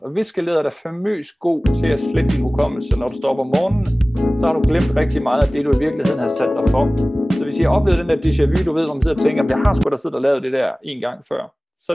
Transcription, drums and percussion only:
1.66 kick, closed hi-hat
1.97 closed hi-hat
2.29 snare, closed hi-hat
2.60 closed hi-hat
2.91 kick, closed hi-hat
3.08 closed hi-hat
3.22 closed hi-hat
3.54 snare, closed hi-hat
3.85 closed hi-hat
4.01 kick
4.17 closed hi-hat
4.47 closed hi-hat
4.64 kick
4.80 snare, closed hi-hat
5.11 closed hi-hat
5.42 kick, snare, closed hi-hat
5.59 closed hi-hat
5.73 kick, closed hi-hat
6.05 snare, closed hi-hat
6.36 closed hi-hat
6.67 kick, closed hi-hat
6.97 closed hi-hat
7.30 snare, closed hi-hat
7.61 closed hi-hat
7.92 kick, snare, closed hi-hat
8.24 closed hi-hat
8.55 snare, closed hi-hat
8.87 closed hi-hat
9.02 kick
9.18 closed hi-hat
9.49 closed hi-hat
9.65 kick

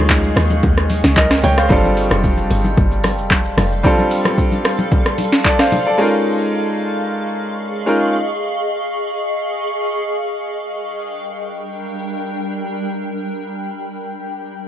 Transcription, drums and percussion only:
0.10 kick, clap, shaker
0.23 high conga, shaker
0.37 cross-stick, open hi-hat, shaker
0.50 high conga, shaker
0.63 kick, low conga, shaker
0.77 cross-stick, shaker
0.90 open hi-hat, high conga, shaker
1.04 snare, shaker
1.17 kick, clap, high conga, shaker
1.31 cross-stick, snare, shaker
1.44 open hi-hat, high conga, low conga, shaker
1.58 cross-stick, shaker
1.70 kick, low conga, shaker
1.84 high conga, shaker
1.97 open hi-hat, shaker
2.11 cross-stick, high conga, shaker
2.24 kick, shaker
2.37 high conga, shaker
2.51 open hi-hat, shaker
2.64 high conga, shaker
2.77 kick, low conga, shaker
2.91 shaker
3.04 cross-stick, open hi-hat, high conga, shaker
3.18 shaker
3.31 kick, clap, high conga, shaker
3.45 shaker
3.58 cross-stick, open hi-hat, high conga, low conga, shaker
3.72 shaker
3.84 kick, low conga, shaker
3.98 high conga, shaker
4.11 open hi-hat, shaker
4.25 cross-stick, high conga, shaker
4.38 kick, shaker
4.52 high conga, shaker
4.65 cross-stick, open hi-hat, shaker
4.79 high conga, shaker
4.92 kick, low conga, shaker
5.06 cross-stick, shaker
5.18 open hi-hat, high conga, shaker
5.32 snare, shaker
5.45 kick, clap, high conga, shaker
5.59 cross-stick, snare, shaker
5.72 open hi-hat, high conga, low conga, shaker
5.86 shaker

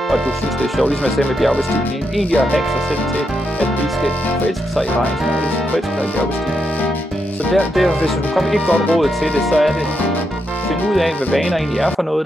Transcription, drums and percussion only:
0.09 cowbell, high conga, long guiro
0.42 high conga, short guiro
0.58 short guiro
0.73 cowbell, high conga, low conga, long guiro
1.05 high conga, low timbale, short guiro
1.22 short guiro
1.37 cowbell, high conga, long guiro
1.69 high conga, short guiro
1.85 short guiro
2.01 cowbell, high conga, low conga, long guiro
2.33 high conga, short guiro
2.50 short guiro
2.65 cowbell, high conga, long guiro
2.96 high conga, short guiro
3.13 short guiro
3.28 cowbell, high conga, low conga, long guiro
3.60 high conga, low timbale, short guiro
3.76 short guiro
3.92 cowbell, high conga, long guiro
4.23 high conga, short guiro
4.40 high conga, short guiro
4.56 cowbell, low conga, long guiro
4.72 low conga
4.87 low conga, low timbale, short guiro
5.03 low conga, short guiro
5.19 cowbell, high conga, long guiro
5.51 high conga, short guiro
5.68 short guiro
5.84 cowbell, high conga, low conga, long guiro
6.15 high conga, low timbale, short guiro
6.31 short guiro
6.47 cowbell, high conga, low conga, long guiro
6.79 high conga, short guiro
6.95 short guiro
7.11 cowbell, high conga, low conga, long guiro
7.43 high conga, low conga, short guiro
7.59 short guiro
7.75 cowbell, high conga, long guiro
8.07 high conga, short guiro
8.23 short guiro
8.38 cowbell, high conga, low conga, long guiro
8.71 high conga, short guiro
8.87 short guiro
9.03 cowbell, high conga, long guiro
9.35 high conga, short guiro
9.51 short guiro
9.67 cowbell, high conga, low conga, long guiro
9.84 high timbale
9.98 high conga, low timbale, short guiro
10.15 low timbale, short guiro
10.31 high conga, long guiro
10.63 high conga, short guiro
10.78 short guiro
10.94 high conga, low conga, long guiro
11.26 high conga, short guiro
11.43 short guiro
11.58 high conga, long guiro
11.90 high conga, short guiro

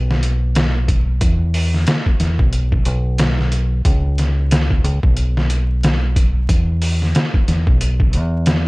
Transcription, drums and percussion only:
0.11 snare
0.23 closed hi-hat
0.55 snare, closed hi-hat
0.88 kick, closed hi-hat
1.21 kick, closed hi-hat
1.54 open hi-hat
1.74 snare
1.87 snare, closed hi-hat
2.06 kick
2.20 snare, closed hi-hat
2.39 kick
2.53 closed hi-hat
2.72 kick
2.85 closed hi-hat
3.18 snare, closed hi-hat
3.39 snare
3.52 closed hi-hat
3.85 kick, closed hi-hat
4.18 snare, closed hi-hat
4.51 snare, closed hi-hat
4.70 kick
4.85 closed hi-hat
5.03 kick
5.17 closed hi-hat
5.37 snare
5.50 closed hi-hat
5.83 snare, closed hi-hat
6.16 kick, closed hi-hat
6.49 kick, closed hi-hat
6.82 open hi-hat
7.02 snare
7.15 snare, closed hi-hat
7.34 kick
7.48 snare, closed hi-hat
7.67 kick
7.81 closed hi-hat
8.00 kick
8.13 closed hi-hat
8.46 snare, closed hi-hat

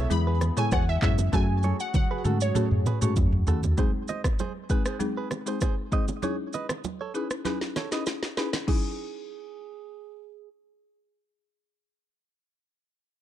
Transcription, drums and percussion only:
0.11 low conga, shaker
0.41 cross-stick, low bongo, shaker
0.57 mid tom, shaker
0.72 kick, cross-stick, high bongo, shaker
1.02 kick, clap, mid tom, shaker
1.18 low bongo, shaker
1.33 kick, high tom, low conga, shaker
1.63 high tom, high bongo, shaker
1.80 shaker
1.94 kick, mid tom, high bongo, low conga, shaker
2.25 mid tom, shaker
2.41 shaker
2.55 mid tom, low conga, shaker
2.71 mid tom
2.86 mid tom, low bongo, shaker
3.02 mid tom, shaker
3.16 kick, floor tom, high bongo, shaker
3.32 floor tom
3.47 floor tom, shaker
3.63 floor tom, low bongo, shaker
3.78 kick, low conga, shaker
4.08 high bongo, low bongo, shaker
4.24 kick, cross-stick, low bongo, shaker
4.39 high bongo, low conga, shaker
4.70 kick, shaker
4.85 cross-stick, shaker
5.00 low conga, shaker
5.31 cross-stick, low bongo, shaker
5.47 shaker
5.61 kick, cross-stick, high bongo, shaker
5.92 kick, shaker
6.08 high bongo, low bongo, shaker
6.23 low conga, shaker
6.53 high bongo, low bongo, shaker
6.69 cross-stick, low bongo, shaker
6.84 high bongo, low conga, shaker
7.15 shaker
7.31 cross-stick, shaker
7.45 snare, low conga, shaker
7.61 snare
7.76 snare, low bongo, shaker
7.92 snare, shaker
8.06 snare, high bongo, shaker
8.23 snare
8.37 snare, shaker
8.53 snare, high bongo, low bongo, shaker
8.68 kick, crash, low conga

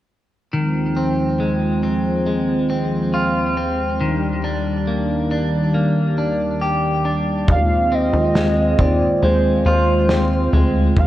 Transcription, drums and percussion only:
7.48 kick, floor tom
8.13 floor tom
8.35 snare
8.79 kick, floor tom
9.22 floor tom
10.09 snare
10.53 floor tom
10.96 kick, floor tom

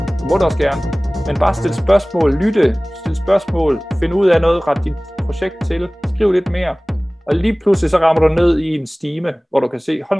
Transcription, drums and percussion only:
0.08 kick, closed hi-hat
0.19 closed hi-hat
0.29 open hi-hat
0.40 closed hi-hat
0.50 kick, closed hi-hat
0.61 closed hi-hat
0.72 open hi-hat
0.83 closed hi-hat
0.93 kick, closed hi-hat
1.04 closed hi-hat
1.14 open hi-hat
1.25 closed hi-hat
1.35 kick, closed hi-hat
1.47 closed hi-hat
1.57 open hi-hat
1.68 closed hi-hat
1.78 kick, closed hi-hat
1.89 closed hi-hat
1.99 open hi-hat
2.10 closed hi-hat
2.21 kick, closed hi-hat
2.32 closed hi-hat
2.42 open hi-hat
2.53 closed hi-hat
2.63 kick, closed hi-hat
2.74 closed hi-hat
2.85 open hi-hat
2.96 closed hi-hat
3.06 kick, closed hi-hat
3.17 closed hi-hat
3.27 open hi-hat
3.38 closed hi-hat
3.48 kick, closed hi-hat
3.59 closed hi-hat
3.70 open hi-hat
3.81 closed hi-hat
3.91 kick, closed hi-hat
4.02 closed hi-hat
4.12 open hi-hat
4.23 closed hi-hat
4.33 kick, closed hi-hat
4.44 closed hi-hat
4.55 open hi-hat
4.66 closed hi-hat
4.76 kick, closed hi-hat
4.87 closed hi-hat
4.97 open hi-hat
5.08 closed hi-hat
5.19 kick, closed hi-hat
5.30 closed hi-hat
5.40 open hi-hat
5.51 closed hi-hat
5.61 kick, closed hi-hat
5.72 closed hi-hat
5.82 open hi-hat
5.93 closed hi-hat
6.04 kick
6.15 closed hi-hat
6.25 open hi-hat
6.36 closed hi-hat
6.46 kick
6.57 closed hi-hat
6.68 open hi-hat
6.78 closed hi-hat
6.89 kick, closed hi-hat
7.00 closed hi-hat
7.10 open hi-hat
7.21 closed hi-hat
7.31 kick
7.42 closed hi-hat
7.53 open hi-hat
7.64 closed hi-hat
7.74 kick
7.85 closed hi-hat
7.95 open hi-hat
8.06 closed hi-hat
8.16 kick
8.27 closed hi-hat
8.38 kick

